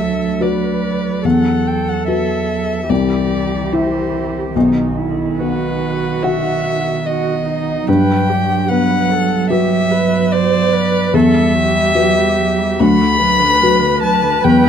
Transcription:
0.00 1.20 D2 soft
0.00 2.86 F#3 soft
0.00 0.43 A4 soft
0.00 0.44 E5 medium
0.41 1.20 F#4 soft
0.41 1.20 B4 soft
0.41 1.25 B4 soft
0.41 1.27 D5 medium
1.25 2.86 E2 medium
1.25 2.87 A4 medium
1.25 1.68 F#5 medium
1.67 1.90 G5 medium
1.89 2.08 F#5 medium
2.08 2.86 F#4 soft
2.08 2.86 B4 soft
2.08 2.92 E5 medium
2.90 4.51 C2 medium
2.90 4.52 E3 medium
2.90 4.58 G4 medium
2.90 3.74 D5 medium
3.73 4.51 E4 soft
3.73 4.55 C5 medium
3.73 4.51 E5 soft
4.56 7.84 B1 medium
4.56 7.84 D#3 medium
4.56 4.99 D#4 medium
4.98 5.41 E4 medium
5.38 6.73 B3 soft
5.38 7.06 F#4 medium
5.38 6.25 B4 medium
6.23 7.84 F#4 soft
6.23 7.08 E5 medium
6.23 7.84 F#5 soft
7.06 7.46 F#4 medium
7.06 7.89 D#5 medium
7.47 7.90 D#4 medium
7.87 11.10 G2 medium
7.87 11.10 F#3 medium
7.87 8.31 B4 medium
7.87 8.71 G5 medium
8.29 8.69 G4 medium
8.69 10.00 B3 soft
8.69 9.12 B4 medium
8.69 9.50 F#5 loud
9.11 9.52 A4 medium
9.50 11.09 F#4 soft
9.50 9.92 G4 medium
9.50 11.10 B4 medium
9.50 10.34 E5 loud
9.91 10.34 B4 medium
10.32 10.74 C5 medium
10.32 11.16 D5 loud
10.73 11.16 B4 medium
11.13 12.76 E2 medium
11.13 11.35 F#3 medium
11.13 11.56 A4 medium
11.13 12.81 E5 loud
11.34 11.56 G3 medium
11.55 11.77 F#3 medium
11.55 12.81 G4 medium
11.76 11.96 G3 medium
11.95 12.18 F#3 medium
11.95 12.76 F#4 soft
11.95 12.76 B4 medium
12.17 12.40 G3 medium
12.38 12.60 F#3 medium
12.58 12.79 G3 medium
12.79 14.40 D2 medium
12.79 13.02 F#3 medium
12.79 13.20 F#4 medium
12.79 14.02 B5 loud
13.00 13.21 D3 medium
13.20 13.42 F#3 medium
13.20 14.69 B4 medium
13.41 13.60 D3 medium
13.60 13.82 F#3 medium
13.60 14.41 F#4 medium
13.60 14.41 B4 medium
13.80 14.02 D3 medium
14.01 14.22 F#3 medium
14.01 14.46 A5 loud
14.20 14.40 D3 medium
14.41 14.69 E2 medium
14.41 14.63 F#3 medium
14.41 14.69 G5 loud
14.61 14.69 G3 medium

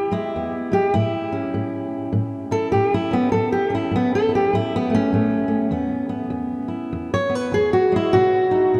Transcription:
0.00 0.29 E2 medium
0.00 0.12 E4 soft
0.00 0.14 G4 medium
0.11 0.70 G#3 medium
0.11 0.73 E4 medium
0.36 0.90 E2 medium
0.36 0.73 B3 soft
0.72 0.91 G#3 soft
0.72 0.93 G4 medium
0.94 1.49 A2 medium
0.94 2.13 E4 loud
1.32 3.10 C#4 soft
1.54 2.09 A2 medium
2.13 2.68 A2 medium
2.51 2.94 E4 soft
2.51 2.71 A4 loud
2.72 3.28 A2 medium
2.72 2.92 G4 medium
2.94 3.14 E4 medium
3.11 3.31 B3 medium
3.11 3.31 C#4 soft
3.32 3.88 A2 medium
3.32 3.52 A4 medium
3.52 3.73 G4 medium
3.70 4.93 C#4 soft
3.75 3.94 E4 medium
3.91 4.47 A2 medium
3.96 4.14 B3 medium
4.15 4.34 A4 loud
4.29 4.54 E4 soft
4.35 4.54 G4 medium
4.53 5.08 A2 medium
4.53 4.74 E4 medium
4.76 4.94 B3 loud
4.90 5.12 A3 soft
4.94 6.14 C#4 loud
5.13 5.68 A2 medium
5.13 5.47 A3 soft
5.48 5.69 A3 soft
5.71 6.27 E2 medium
5.71 6.09 B3 medium
6.09 7.29 B3 medium
6.30 6.87 E2 medium
6.68 7.12 E4 soft
6.93 7.48 E2 medium
7.14 7.35 C#5 loud
7.29 7.54 B3 medium
7.35 7.54 B4 loud
7.52 8.08 E2 medium
7.52 7.73 G#4 loud
7.73 7.93 F#4 medium
7.92 8.11 G#3 soft
7.92 8.15 E4 medium
8.13 8.69 B2 medium
8.13 8.79 F#4 loud
8.51 8.79 D#4 medium
8.74 8.79 B2 medium

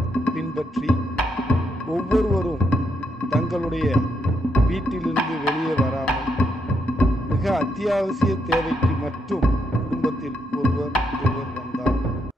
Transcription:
0.14 taiko high medium
0.14 high woodblock soft
0.27 taiko high medium
0.27 high woodblock soft
0.57 high woodblock soft
0.76 taiko high medium
0.76 high woodblock soft
0.89 taiko low-mid medium
0.89 taiko mid loud
0.89 taiko high medium
0.89 high woodblock medium
1.19 taiko rim medium
1.19 taiko medium
1.19 high woodblock soft
1.37 taiko high medium
1.37 high woodblock soft
1.50 taiko low-mid loud
1.50 taiko mid medium
1.50 taiko high medium
1.50 high woodblock soft
1.80 high woodblock soft
1.99 taiko high medium
1.99 high woodblock soft
2.11 taiko medium
2.11 taiko high medium
2.11 high woodblock soft
2.30 taiko low-mid loud
2.30 taiko mid medium
2.42 taiko medium
2.42 high woodblock soft
2.60 taiko low-mid loud
2.60 taiko mid medium
2.60 taiko high soft
2.60 high woodblock soft
2.72 taiko low-mid medium
2.72 taiko mid medium
2.72 taiko high medium
2.72 high woodblock medium
3.03 high woodblock soft
3.21 taiko high medium
3.21 high woodblock soft
3.33 taiko low-mid medium
3.33 taiko mid loud
3.33 taiko high medium
3.33 high woodblock medium
3.63 taiko medium
3.63 high woodblock soft
3.81 taiko low-mid medium
3.81 taiko mid medium
3.81 taiko high medium
3.81 high woodblock soft
3.94 taiko low-mid loud
3.94 taiko mid loud
3.94 taiko high medium
3.94 high woodblock medium
4.24 taiko low-mid medium
4.24 taiko mid medium
4.24 high woodblock soft
4.45 taiko high soft
4.55 taiko loud
4.55 taiko low-mid medium
4.55 taiko mid loud
4.55 taiko high medium
4.55 high woodblock medium
4.86 taiko high soft
4.86 high woodblock soft
5.04 taiko high medium
5.04 high woodblock soft
5.16 taiko rim medium
5.16 taiko high medium
5.16 high woodblock medium
5.19 taiko rim medium
5.47 taiko rim medium
5.47 high woodblock soft
5.65 taiko high medium
5.65 high woodblock soft
5.77 taiko low-mid medium
5.77 taiko mid loud
5.77 taiko high medium
5.77 high woodblock medium
6.08 taiko rim medium
6.08 taiko medium
6.08 high woodblock soft
6.10 taiko rim medium
6.27 taiko high soft
6.27 high woodblock soft
6.39 taiko low-mid loud
6.39 taiko mid medium
6.39 taiko high medium
6.39 high woodblock medium
6.69 taiko low-mid medium
6.69 taiko mid medium
6.69 high woodblock soft
6.88 taiko high soft
6.88 high woodblock soft
6.99 taiko loud
6.99 taiko low-mid medium
6.99 taiko mid medium
6.99 taiko high medium
6.99 high woodblock medium
7.30 taiko medium
7.30 taiko low-mid medium
7.30 taiko mid medium
7.30 high woodblock soft
7.49 taiko high soft
7.49 high woodblock soft
7.61 taiko high medium
7.61 high woodblock medium
7.91 high woodblock soft
8.09 taiko high medium
8.09 high woodblock soft
8.21 taiko low-mid medium
8.21 taiko mid medium
8.21 taiko high medium
8.21 high woodblock soft
8.52 taiko rim medium
8.52 taiko medium
8.52 high woodblock soft
8.71 taiko high medium
8.71 high woodblock soft
8.82 taiko low-mid loud
8.82 taiko mid loud
8.82 taiko high medium
8.82 high woodblock medium
9.14 high woodblock soft
9.31 taiko high medium
9.31 high woodblock soft
9.43 taiko loud
9.43 taiko low-mid medium
9.43 taiko mid medium
9.43 taiko high medium
9.43 high woodblock medium
9.73 taiko low-mid loud
9.73 taiko mid loud
9.73 high woodblock soft
9.92 taiko high medium
9.92 high woodblock soft
10.04 taiko high medium
10.04 high woodblock soft
10.35 high woodblock soft
10.53 taiko high medium
10.53 high woodblock soft
10.64 taiko low-mid medium
10.64 taiko mid medium
10.64 taiko high medium
10.64 high woodblock medium
10.95 taiko rim medium
10.95 taiko medium
10.95 high woodblock soft
11.13 taiko high medium
11.13 high woodblock soft
11.25 taiko low-mid loud
11.25 taiko mid medium
11.25 taiko high medium
11.25 high woodblock medium
11.56 high woodblock soft
11.74 taiko high soft
11.74 high woodblock soft
11.86 taiko loud
11.86 taiko high medium
11.86 high woodblock medium
12.04 taiko low-mid medium
12.04 taiko mid medium
12.16 taiko medium

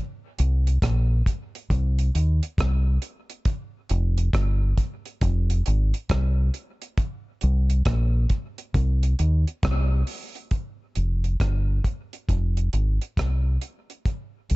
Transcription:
0.39 0.78 C2 medium
0.39 closed hi-hat medium
0.67 closed hi-hat medium
0.82 1.21 A#1 loud
0.82 kick loud
0.82 cross-stick medium
0.82 closed hi-hat medium
1.26 kick medium
1.26 closed hi-hat medium
1.55 closed hi-hat medium
1.70 2.09 C2 loud
1.70 kick loud
1.70 closed hi-hat medium
1.99 closed hi-hat medium
2.15 2.39 D#2 medium
2.15 closed hi-hat medium
2.43 closed hi-hat medium
2.58 2.97 C2 medium
2.58 kick loud
2.58 cross-stick loud
2.58 closed hi-hat medium
3.02 closed hi-hat medium
3.30 closed hi-hat soft
3.45 kick loud
3.45 closed hi-hat medium
3.89 4.29 F1 medium
3.89 closed hi-hat medium
4.18 closed hi-hat medium
4.33 4.73 G1 loud
4.33 kick loud
4.33 cross-stick loud
4.33 closed hi-hat medium
4.78 kick medium
4.78 closed hi-hat medium
5.05 closed hi-hat medium
5.21 5.61 F1 loud
5.21 kick loud
5.21 closed hi-hat medium
5.50 closed hi-hat medium
5.66 5.91 G#1 medium
5.66 closed hi-hat medium
5.94 closed hi-hat medium
6.09 6.49 C2 medium
6.09 kick loud
6.09 cross-stick loud
6.09 closed hi-hat medium
6.54 closed hi-hat medium
6.82 closed hi-hat soft
6.98 kick loud
6.98 closed hi-hat medium
7.41 7.81 C2 medium
7.41 closed hi-hat medium
7.70 closed hi-hat medium
7.85 8.25 A#1 loud
7.85 kick loud
7.85 cross-stick loud
7.85 closed hi-hat medium
8.29 kick medium
8.29 closed hi-hat medium
8.58 closed hi-hat medium
8.74 9.13 C2 loud
8.74 kick medium
8.74 closed hi-hat medium
9.03 closed hi-hat medium
9.19 9.44 D#2 medium
9.19 closed hi-hat medium
9.47 closed hi-hat soft
9.63 10.02 C2 medium
9.63 kick loud
9.63 cross-stick loud
9.63 closed hi-hat medium
10.07 open hi-hat medium
10.35 closed hi-hat soft
10.51 kick loud
10.51 closed hi-hat medium
10.95 11.35 F1 medium
10.95 closed hi-hat medium
11.24 closed hi-hat soft
11.40 11.79 G1 loud
11.40 kick loud
11.40 cross-stick medium
11.40 closed hi-hat medium
11.84 kick medium
11.84 closed hi-hat medium
12.13 closed hi-hat soft
12.29 12.68 F1 medium
12.29 kick medium
12.29 closed hi-hat medium
12.57 closed hi-hat medium
12.73 12.98 G#1 medium
12.73 closed hi-hat medium
13.01 closed hi-hat soft
13.17 13.56 C2 medium
13.17 kick loud
13.17 cross-stick loud
13.17 closed hi-hat medium
13.61 closed hi-hat medium
13.90 closed hi-hat soft
14.06 kick loud
14.06 closed hi-hat medium
14.50 14.55 C2 medium
14.50 closed hi-hat medium

